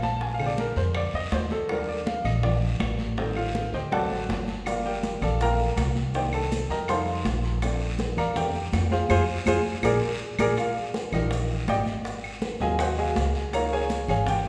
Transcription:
Already playing: A#1
0.02 A5, high conga, short guiro
0.21 G#5, high bongo, high conga, long guiro
0.34 F5
0.39 D3 G#3 C4, high conga, claves
0.46 D5
0.58 A#4, high bongo, high conga, short guiro
0.76 F2 C5, high bongo, short guiro
0.95 D5, high bongo, high conga, long guiro, claves
1.13 F2 D#5, high bongo, high conga
1.32 D#2 C5, high bongo, low bongo, high conga, short guiro
1.50 A4, high bongo, high conga, short guiro
1.69 F3 G3 D4 A#4, high bongo, high conga, long guiro, claves
1.88 D5, high conga
2.06 F5, high bongo, high conga, short guiro
2.24 A#1 D#5, high conga, low conga, short guiro, claves
2.43 F3 G3 D4 D5, high bongo, high conga, low conga, long guiro
2.62 high conga
2.80 A1, high bongo, low bongo, high conga, short guiro, claves
2.99 high conga, short guiro
3.17 D#3 G3 C4 D#4 A4 C5 D#5, high bongo, high conga, long guiro
3.36 F4 F5, high conga, claves
3.55 high bongo, high conga, short guiro
3.73 D2 G4 C5 D#5 G5, high bongo, short guiro
3.91 F#3 A3 C4 A4 D5 F#5 A5, high bongo, high conga, long guiro, claves
4.11 A1, high bongo, high conga
4.29 G1, high bongo, low bongo, high conga, short guiro
4.48 high bongo, high conga, short guiro
4.66 F3 G3 A#3 F4 A#4 D5 F5, high bongo, high conga, long guiro, claves, maracas
4.85 G4 A#4 D5 G5, high conga, maracas
5.03 high bongo, high conga, short guiro, maracas
5.21 A#1 A4 D5 F5 A5, high conga, low conga, short guiro, claves, maracas
5.40 F3 A3 A#3 A#4 F5 G5 A#5, high bongo, high conga, long guiro, maracas
5.59 high conga, maracas
5.76 C2, high bongo, low bongo, high conga, short guiro, claves, maracas
5.96 high conga, short guiro, maracas
6.14 D#3 A#3 D4 G4 C5 D#5 G5, high bongo, high conga, long guiro, maracas
6.33 A4 A5, high conga, claves, maracas
6.51 high bongo, high conga, short guiro, maracas
6.70 F2 A#4 D#5 G5 A#5, high bongo, short guiro, maracas
6.88 G3 A3 D#4 C5 F5 A5 C6, high bongo, high conga, long guiro, claves, maracas
7.07 high bongo, high conga, maracas
7.25 A#1, high bongo, low bongo, high conga, short guiro, maracas
7.44 high bongo, short guiro, maracas
7.62 A3 C4 D4, high bongo, high conga, long guiro, claves, maracas
7.80 high conga, maracas
7.99 high bongo, high conga, short guiro, maracas
8.17 F2 A#4 D5 F5 A#5, high conga, low conga, short guiro, claves, maracas
8.36 A3 C4 D4 G4 G5, high bongo, high conga, low conga, long guiro, maracas
8.54 high conga, maracas
8.73 F2, high bongo, low bongo, high conga, short guiro, claves, maracas
8.91 F4 G#4 C5 F5, high conga, short guiro, maracas
9.09 F2 F4 G#4 C5, low bongo, high conga, long guiro, claves, maracas
9.46 F2 F4 G#4 C5, low bongo, high conga, long guiro, claves, maracas
9.83 A#1 G#4 A#4 D5, low bongo, high conga, long guiro, claves, maracas
10.39 A#1 G#4 A#4 D5, low bongo, high conga, long guiro, claves, maracas
10.57 F4 F5, high bongo, high conga, long guiro, claves, maracas
10.76 high conga, maracas
10.94 high bongo, high conga, short guiro, maracas
11.12 A#1 G3 D4 D#4 F4 G4 A#4 D#5, high conga, low conga, short guiro, claves, maracas
11.31 high bongo, high conga, long guiro, maracas
11.49 high conga, maracas
11.68 G#1 G4 D5 D#5 G5, high bongo, low bongo, high conga, short guiro, claves, maracas
11.86 high conga, short guiro, maracas
12.05 high bongo, high conga, long guiro, maracas
12.23 high conga, claves, maracas
12.42 high bongo, high conga, short guiro, maracas
12.60 D#2 F#3 A#3 C4 F4 G#4 D#5 F5 G#5, high bongo, short guiro, maracas
12.78 F#4 C5 D#5 F#5, high bongo, high conga, long guiro, claves, maracas
12.97 G#4 D#5 F5 G#5, high bongo, high conga, maracas
13.16 C#2, high bongo, low bongo, high conga, short guiro, maracas
13.34 high bongo, short guiro, maracas
13.53 F3 A#3 D#4 A#4 C#5 F5 A#5, high bongo, high conga, long guiro, claves, maracas
13.72 G#4 C#5 F5 G#5, high conga, maracas
13.90 high bongo, high conga, short guiro, maracas
14.08 G#1 G#4 C#5 F5 G#5, high conga, low conga, short guiro, claves, maracas
14.27 G4 G5, high bongo, high conga, low conga, long guiro, maracas
14.45 high conga

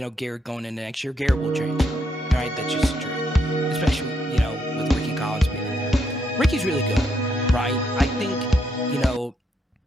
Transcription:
1.28 D#3 C#4 D#4 F#4 A#4 D#5 F#5 C#6, kick
1.80 kick, snare
2.31 kick
2.57 D#3 C#4 D#4 F#4 D#5
2.83 kick, snare
3.35 D#3 C#4 D#4 F#4 A#4 D#6, kick
3.87 kick, snare
4.38 kick
4.64 D#3 C#4 D#4 F#4 D#5
4.90 kick, snare
5.41 G#2 B3 D#4 G#4 B4 G#5, kick
5.93 kick, snare
6.44 kick
6.71 G#2 B3 D#4 G#4 D#5
6.97 kick, snare
7.49 G#2 B3 D#4 G#4 B4, kick
8.00 kick, snare
8.53 kick
9.04 kick, snare

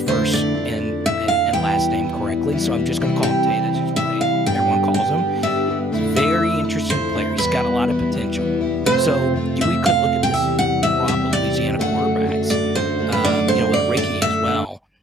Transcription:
0.06 F2 D3 F3 A3 D4 E4 C5
0.33 D5
0.54 F3 A3 D4 E4
1.04 F3 A3 D4 E4 E5
1.28 A3 D4 E4 F5
1.51 E2 B2 E3 G3 B3 E4 G5
2.02 E3 G3 B3 E4
2.51 E3 G3 B3 E4
2.75 E3 G3 B3 E4
2.99 C3 E3 G3 C4 E4
3.23 G5
3.49 E3 G3 C4 E4
3.73 G3 C4 E4
3.96 E3 G3 C4 E4 E5
4.21 F5
4.45 G2 D3 G3 B3 D4 G4 G5
4.94 G3 B3 G5
4.98 D4 G4
5.18 G3 B3 D4 G4
5.43 G3 B3 D4 G4 E5
5.69 G3 B3 D4 G4
5.92 F2 D3 F3 A3 D4 E4
6.16 E5
6.39 F3 A3 D4 E4
6.65 A3 D4 E4
6.89 F3 A3 D4 E4 C5
7.14 A3 D4 E4
7.38 E2 B2 E3 G3 B3 E4 B4
7.88 E3 G3 B3 E4
8.12 E3 G3 B3 E4
8.36 E3 G3 B3 E4
8.61 E3 G3 B3 E4
8.84 F2 C3 F3 A3 C4 F4 C5
9.34 F3 A3 C4 F4
9.58 F3 A3 C4 F4 E5
9.83 F3 A3 C4 F4 F5
10.23 G5
10.31 E2 E3 G3 C4 G4 E5
10.59 F#5
10.82 E3 G3 C4 G4 E5
11.05 G3 C4 G4 E5
11.29 E3 G3 C4 G4 D5
11.55 G3 C4 G4
11.79 F#2 D3 F#3 A3 D4 F#4 F#5
12.26 F#3 A3 D4 F#4
12.50 D5
12.75 F#3 A3 D4 F#4 C5
12.99 A3 D4 F#4
13.12 B4
13.24 F#3 A3 D4 F#4 D5
13.48 C5
13.72 F#3 A3 D4 F#4 D5
13.96 A3 D4 F#4 D5
14.21 F#3 A3 D4 F#4 E5
14.45 A3 D4 F#4

